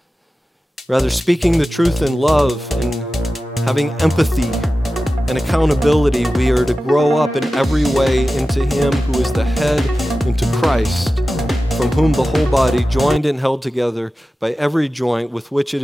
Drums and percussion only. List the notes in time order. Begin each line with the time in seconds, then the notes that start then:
0.78 closed hi-hat
0.99 closed hi-hat
1.10 closed hi-hat
1.21 closed hi-hat
1.42 closed hi-hat
1.53 closed hi-hat
1.64 closed hi-hat
1.85 closed hi-hat
1.96 closed hi-hat
2.07 closed hi-hat
2.28 closed hi-hat
2.39 closed hi-hat
2.49 closed hi-hat
2.71 closed hi-hat
2.82 closed hi-hat
2.92 closed hi-hat
3.14 closed hi-hat
3.25 closed hi-hat
3.35 closed hi-hat
3.57 closed hi-hat
3.68 closed hi-hat
3.78 closed hi-hat
3.99 closed hi-hat
4.10 closed hi-hat
4.21 kick, closed hi-hat
4.42 closed hi-hat
4.53 closed hi-hat
4.64 kick, closed hi-hat
4.85 closed hi-hat
4.96 closed hi-hat
5.06 kick, closed hi-hat
5.28 closed hi-hat
5.39 closed hi-hat
5.49 kick, closed hi-hat
5.71 closed hi-hat
5.82 closed hi-hat
5.92 kick, closed hi-hat
6.14 closed hi-hat
6.25 closed hi-hat
6.35 kick, closed hi-hat
6.57 closed hi-hat
6.68 closed hi-hat
7.42 snare
7.53 snare
7.64 kick, closed hi-hat, crash
7.85 mid tom, open hi-hat
7.96 closed hi-hat
8.06 kick, snare, closed hi-hat
8.28 open hi-hat
8.39 closed hi-hat
8.49 kick, closed hi-hat
8.71 mid tom, open hi-hat
8.82 closed hi-hat
8.92 kick, snare, closed hi-hat
9.14 open hi-hat
9.25 closed hi-hat
9.35 kick, closed hi-hat
9.56 mid tom, open hi-hat
9.67 snare, closed hi-hat
9.78 kick, snare, closed hi-hat
9.99 open hi-hat
10.10 closed hi-hat
10.21 kick, closed hi-hat
10.42 mid tom, open hi-hat
10.53 closed hi-hat
10.64 kick, snare, closed hi-hat
10.85 open hi-hat
10.96 closed hi-hat
11.06 kick, closed hi-hat
11.28 mid tom, open hi-hat
11.39 closed hi-hat
11.49 kick, snare, closed hi-hat
11.71 open hi-hat
11.82 closed hi-hat
11.92 kick, closed hi-hat
12.14 mid tom, open hi-hat
12.25 closed hi-hat
12.35 kick, snare, closed hi-hat
12.56 open hi-hat
12.68 closed hi-hat
12.78 kick, closed hi-hat
12.99 mid tom, open hi-hat
13.10 snare, closed hi-hat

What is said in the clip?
Rather, speaking the truth in love and having empathy and accountability, we are to grow up in every way into Him who is the head, into Christ, from whom the whole body, joined and held together by every joint with which it